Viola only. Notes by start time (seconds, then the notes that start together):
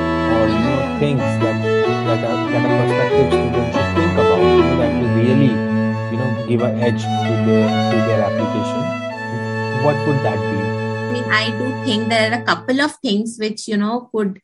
Already playing: E4
0.64 D4
0.74 C#4
0.86 B3
0.97 A3
1.09 B3
1.20 C#4
1.41 E4
1.63 A4
1.85 F#4
2.06 E4
2.27 E4
2.47 D4
2.69 F#4
2.90 B4
3.10 G#4
3.31 F#4
3.53 F#4
3.74 C#4
3.96 E4
4.17 A4
4.38 F#4
4.60 E4
4.81 D4
4.94 B3
5.02 A3
6.37 A3
8.38 B3
9.15 A4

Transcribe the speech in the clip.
or mm-hmm. you know things that that a, that a prospective student should think about, you know, that will really, you know, give an edge to their to their application, what would that be? I mean, I do think there are a couple of things which, you know, could